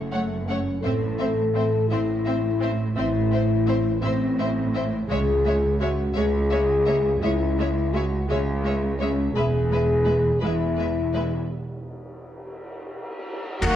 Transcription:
0.00 0.71 F#1 medium
0.00 0.70 F#2 medium
0.00 0.47 A3 medium
0.13 0.21 A3 soft
0.13 0.22 C#5 soft
0.13 0.21 F#5 soft
0.47 0.56 A3 soft
0.47 0.83 C#4 medium
0.47 0.58 C#5 soft
0.47 0.56 F#5 soft
0.81 1.77 A1 medium
0.81 1.77 A2 medium
0.81 0.92 C4 soft
0.81 1.87 A4 medium
0.81 0.92 C5 medium
0.81 0.92 E5 soft
1.19 1.27 C4 soft
1.19 1.29 C5 soft
1.19 1.27 E5 soft
1.55 1.63 C4 soft
1.55 1.63 C5 soft
1.55 1.64 E5 soft
1.89 2.84 A1 medium
1.89 2.84 A2 medium
1.89 1.99 C4 medium
1.89 2.78 E4 medium
1.89 1.99 C5 soft
1.89 1.98 E5 medium
2.26 2.34 C4 medium
2.26 2.36 C5 soft
2.26 2.34 E5 medium
2.60 2.68 C4 soft
2.60 2.70 C5 medium
2.60 2.70 E5 soft
2.95 3.90 A1 medium
2.95 3.91 A2 medium
2.95 3.04 C4 medium
2.95 4.00 E4 medium
2.95 3.06 C5 medium
2.95 3.05 E5 medium
3.31 3.40 C4 soft
3.31 3.42 C5 medium
3.31 3.39 E5 soft
3.66 3.74 C4 medium
3.66 3.76 C5 medium
3.66 3.75 E5 medium
4.02 4.97 A1 medium
4.02 4.97 A2 medium
4.02 4.10 C4 medium
4.02 4.72 C4 medium
4.02 4.13 C5 medium
4.02 4.11 E5 medium
4.39 4.47 C4 medium
4.39 4.49 C5 soft
4.39 4.47 E5 medium
4.74 4.82 C4 soft
4.74 4.82 C5 medium
4.74 4.83 E5 medium
5.08 6.03 C#2 medium
5.08 6.04 C#2 medium
5.08 5.17 G#3 medium
5.08 5.76 G#4 medium
5.08 5.18 C#5 medium
5.08 5.18 E5 medium
5.44 5.53 G#3 medium
5.44 5.55 C#5 medium
5.44 5.52 E5 medium
5.80 5.88 G#3 medium
5.80 6.16 F#4 medium
5.80 5.89 C#5 medium
5.80 5.88 E5 medium
6.14 7.10 C#2 medium
6.14 6.25 G#3 medium
6.14 7.23 G#4 loud
6.14 6.24 C#5 medium
6.14 6.22 E5 medium
6.50 6.60 G#3 medium
6.50 6.60 C#5 medium
6.50 6.58 E5 medium
6.86 6.96 G#3 medium
6.86 6.96 C#5 medium
6.86 6.94 E5 medium
7.21 8.16 C#2 medium
7.21 8.17 C#2 medium
7.21 7.30 G#3 medium
7.21 7.93 E4 medium
7.21 7.32 C#5 medium
7.21 7.29 E5 medium
7.58 7.66 G#3 medium
7.58 7.67 C#5 medium
7.58 7.66 E5 medium
7.93 8.02 G#3 medium
7.93 8.29 F#4 medium
7.93 8.04 C#5 medium
7.93 8.02 E5 medium
8.29 9.23 C#2 medium
8.29 8.37 G#3 medium
8.29 9.00 G#4 medium
8.29 8.39 C#5 medium
8.29 8.38 E5 medium
8.64 8.72 G#3 medium
8.64 8.73 C#5 soft
8.64 8.73 E5 medium
8.99 9.08 G#3 medium
8.99 9.34 C#4 medium
8.99 9.07 C#5 medium
8.99 9.10 E5 medium
9.34 10.29 E1 medium
9.34 10.30 E2 medium
9.34 9.43 G#3 medium
9.34 10.39 G#4 medium
9.34 9.44 B4 medium
9.34 9.45 E5 medium
9.71 9.79 G#3 soft
9.71 9.80 B4 soft
9.71 9.81 E5 medium
10.05 10.14 G#3 soft
10.05 10.13 B4 medium
10.05 10.15 E5 soft
10.40 11.36 E1 medium
10.40 11.36 E2 medium
10.40 10.50 G#3 medium
10.40 11.49 E4 medium
10.40 10.48 B4 medium
10.40 10.52 E5 medium
10.77 10.85 G#3 soft
10.77 10.85 B4 soft
10.77 10.88 E5 soft
11.13 11.22 G#3 soft
11.13 11.21 B4 soft
11.13 11.24 E5 soft
13.61 13.69 D#2 medium
13.61 13.71 D#2 medium
13.61 13.76 F#3 medium
13.61 13.76 A#3 medium
13.61 13.76 D#4 medium
13.61 13.76 F#4 medium
13.61 13.76 A#4 medium
13.61 13.76 F#5 medium
13.61 concert bass drum medium
13.61 crash medium

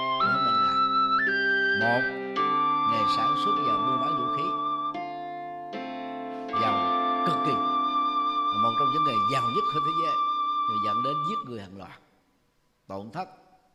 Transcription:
0.00 2.35 C3 medium
0.00 1.81 C4 soft
0.00 1.26 G4 soft
0.00 0.22 C6 medium
0.20 1.80 G3 soft
0.20 0.28 E6 medium
0.26 0.36 F6 soft
0.34 1.20 E6 medium
1.19 1.30 A6 soft
1.26 1.81 G4 soft
1.26 2.08 G6 medium
1.81 2.47 G3 soft
1.81 2.94 C4 soft
1.81 2.47 G4 soft
2.36 6.47 D3 soft
2.36 4.89 D6 medium
2.94 5.73 C4 soft
3.56 5.72 A3 soft
4.94 5.73 F4 soft
5.73 6.56 A3 soft
5.73 6.61 C4 soft
5.73 6.67 F4 soft
6.48 11.40 D3 soft
6.53 11.47 A3 soft
6.53 11.40 D6 soft
6.62 11.53 C4 soft
6.67 11.58 F4 soft

